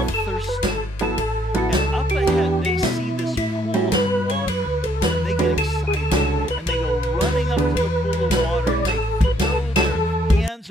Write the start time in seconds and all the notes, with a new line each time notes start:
0.08 F#1, kick, ride
0.14 A4
0.44 ride
0.48 B4
0.63 G#1, kick, snare, hi-hat pedal, ride
0.68 A4
0.99 F#3 B3 E4 A4, ride
1.18 A1, kick, ride
1.54 F#3 B3 E4 F#4 A4, ride
1.72 C#2, kick, snare, hi-hat pedal, ride
1.78 A4
2.09 G4, ride
2.27 E2 E3 B3 D4 G4, kick, ride
2.65 F#4, ride
2.82 B2 E4, kick, snare, hi-hat pedal, ride
3.19 ride
3.37 A2 E4, kick, ride
3.74 G3 C#4 F#4, ride
3.92 G2 B4, kick, snare, hi-hat pedal, ride
4.30 C#5, ride
4.47 F#2 B4, kick, ride
4.66 D2
4.83 C#2 A4, ride
5.02 E2 B4, kick, snare, hi-hat pedal, ride
5.39 D3 G#3 C#4 F#4, ride
5.57 D2 A4, kick, ride
5.87 G#4
5.93 A4, ride
6.11 C#2 D3 G#3 C#4 F#4, kick, snare, hi-hat pedal, ride
6.17 A4
6.48 C#2 B4, ride
6.66 B1 B4, kick, ride
7.03 ride
7.21 D2, kick, snare, hi-hat pedal, ride
7.56 E3 B3 D4 G#4, ride
7.76 E2, kick, ride
8.13 ride
8.30 B1 B4, kick, snare, hi-hat pedal, ride
8.67 G#3 C#4 E4 D5, ride
8.84 A1 A4, kick, snare, ride
9.21 B4, kick, ride
9.39 C#2 A4, kick, snare, hi-hat pedal, ride
9.76 A4, snare, ride
9.95 E2
10.30 G#4, kick, ride